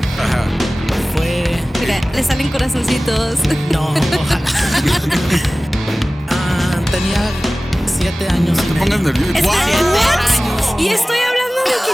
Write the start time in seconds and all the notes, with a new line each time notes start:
0.03 E1, kick, china
0.32 kick
0.60 E1, snare, china
0.89 E1, kick
1.17 B1, kick, china
1.45 E1, kick
1.73 E1, snare, china
2.02 E1, kick
2.31 D2, kick, china
2.59 D2, kick
2.87 D2, snare, china
3.16 kick
3.44 D3, kick, china
3.73 D3, kick
4.02 D2, snare, china
4.30 C2, kick
4.59 D2, kick, china
4.88 kick
5.15 D2, snare, china
5.44 D2, kick
5.73 A2, kick, china
6.02 D2, kick
6.30 D2, snare, china
6.59 D2, snare
6.73 floor tom
6.87 E1, kick, crash, china
7.15 E1, kick
7.44 E1, snare, china
7.73 kick
8.01 E2, kick, china
8.29 E2, kick
8.58 E1, snare, china
8.87 D2, kick
9.15 E1, kick, china
9.44 kick
9.72 E1, snare, china
10.01 E1, kick
10.29 B1, kick, china
10.58 E1, kick